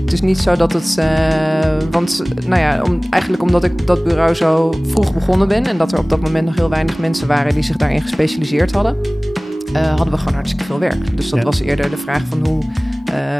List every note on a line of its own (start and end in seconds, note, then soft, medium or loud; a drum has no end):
0.00 0.10 C#2 medium
0.00 0.10 B3 medium
0.00 0.10 F#4 medium
0.08 0.60 F#1 loud
0.08 1.63 F#3 loud
0.08 kick loud
0.08 closed hi-hat medium
0.38 1.94 A3 medium
0.38 kick loud
0.38 closed hi-hat medium
0.55 closed hi-hat medium
0.70 1.92 C#4 medium
0.70 snare loud
0.70 closed hi-hat medium
1.01 1.27 E1 medium
1.01 1.61 E4 loud
1.01 closed hi-hat medium
1.17 kick medium
1.17 closed hi-hat soft
1.31 2.24 F#4 medium
1.31 closed hi-hat loud
1.62 1.89 F#1 loud
1.62 2.24 E4 medium
1.62 kick loud
1.62 closed hi-hat medium
1.81 closed hi-hat medium
1.93 2.24 C#4 medium
1.93 snare loud
1.93 closed hi-hat medium
2.10 closed hi-hat soft
2.25 2.76 B1 loud
2.25 2.85 B3 medium
2.25 closed hi-hat medium
2.42 closed hi-hat medium
2.55 3.79 A3 medium
2.55 kick loud
2.55 closed hi-hat medium
2.72 closed hi-hat soft
2.85 3.79 B3 medium
2.85 kick medium
2.85 closed hi-hat medium
3.03 closed hi-hat medium
3.16 3.79 D#4 medium
3.16 snare loud
3.16 closed hi-hat medium
3.34 closed hi-hat soft
3.48 3.79 F#4 medium
3.48 kick loud
3.48 snare soft
3.48 closed hi-hat medium
3.64 kick medium
3.64 closed hi-hat soft
3.79 4.31 G#1 loud
3.79 5.03 G#4 medium
3.79 kick medium
3.79 closed hi-hat loud
3.96 closed hi-hat soft
4.10 5.03 F#4 medium
4.10 kick loud
4.10 closed hi-hat medium
4.28 closed hi-hat medium
4.41 5.03 D#4 medium
4.41 snare loud
4.41 closed hi-hat medium
4.57 closed hi-hat soft
4.72 5.05 C#2 medium
4.72 5.03 B3 medium
4.72 closed hi-hat medium
4.89 closed hi-hat medium
5.03 5.55 F#1 loud
5.03 6.57 F#3 loud
5.03 kick loud
5.03 closed hi-hat medium
5.03 maracas medium
5.33 6.89 A3 medium
5.33 kick loud
5.33 closed hi-hat medium
5.33 maracas medium
5.50 closed hi-hat medium
5.64 6.87 C#4 medium
5.64 snare loud
5.64 closed hi-hat medium
5.64 maracas medium
5.96 6.22 E1 medium
5.96 6.56 E4 medium
5.96 closed hi-hat medium
5.96 maracas medium
6.12 kick medium
6.12 closed hi-hat soft
6.26 7.19 F#4 medium
6.26 closed hi-hat loud
6.26 maracas medium
6.57 6.84 F#1 loud
6.57 7.19 E4 medium
6.57 kick loud
6.57 closed hi-hat medium
6.57 maracas medium
6.75 closed hi-hat medium
6.88 7.19 C#4 medium
6.88 snare loud
6.88 closed hi-hat medium
6.88 maracas medium
7.05 closed hi-hat soft
7.19 7.71 B1 loud
7.19 7.80 B3 medium
7.19 closed hi-hat medium
7.19 maracas soft
7.37 closed hi-hat medium
7.50 8.74 A3 medium
7.50 kick loud
7.50 closed hi-hat medium
7.50 maracas medium
7.80 8.74 B3 medium
7.80 kick loud
7.80 closed hi-hat medium
7.80 maracas medium
7.97 closed hi-hat medium
8.11 8.74 D#4 medium
8.11 snare loud
8.11 closed hi-hat medium
8.11 maracas medium
8.43 8.74 F#4 loud
8.43 closed hi-hat medium
8.43 maracas medium
8.59 kick medium
8.59 closed hi-hat soft
8.73 9.25 G#1 loud
8.73 9.98 G#4 medium
8.73 kick medium
8.73 closed hi-hat loud
8.73 maracas medium
9.04 9.98 F#4 medium
9.04 closed hi-hat medium
9.04 maracas medium
9.23 closed hi-hat medium
9.36 9.98 D#4 medium
9.36 snare loud
9.36 closed hi-hat medium
9.36 maracas medium
9.52 closed hi-hat soft
9.67 10.00 C#2 medium
9.67 9.98 B3 medium
9.67 closed hi-hat medium
9.67 maracas soft
9.84 closed hi-hat medium
9.98 10.49 F#1 loud
9.98 11.52 F#3 loud
9.98 kick loud
9.98 closed hi-hat medium
9.98 maracas medium
10.28 11.83 A3 medium
10.28 kick loud
10.28 closed hi-hat medium
10.28 maracas medium
10.45 closed hi-hat medium
10.59 11.82 C#4 medium
10.59 snare loud
10.59 closed hi-hat medium
10.59 maracas medium
10.91 11.17 E1 medium
10.91 11.51 E4 medium
10.91 closed hi-hat medium
10.91 maracas medium
11.07 kick loud
11.07 closed hi-hat soft
11.21 12.14 F#4 medium
11.21 closed hi-hat loud
11.21 maracas medium
11.52 11.79 F#1 loud
11.52 12.14 E4 medium
11.52 kick loud
11.52 closed hi-hat medium
11.52 maracas medium
11.70 closed hi-hat medium
11.83 12.14 C#4 medium
11.83 snare loud
11.83 closed hi-hat medium
11.83 maracas medium
11.99 closed hi-hat soft
12.14 12.66 B1 loud
12.14 12.75 B3 medium
12.14 closed hi-hat medium
12.14 maracas soft
12.31 closed hi-hat medium
12.45 13.20 A3 medium
12.45 kick loud
12.45 closed hi-hat medium
12.45 maracas medium
12.62 closed hi-hat soft
12.75 13.20 B3 medium
12.75 kick loud
12.75 closed hi-hat medium
12.75 maracas medium
12.92 closed hi-hat medium
13.06 13.20 D#4 medium
13.06 snare loud
13.06 closed hi-hat medium
13.06 maracas medium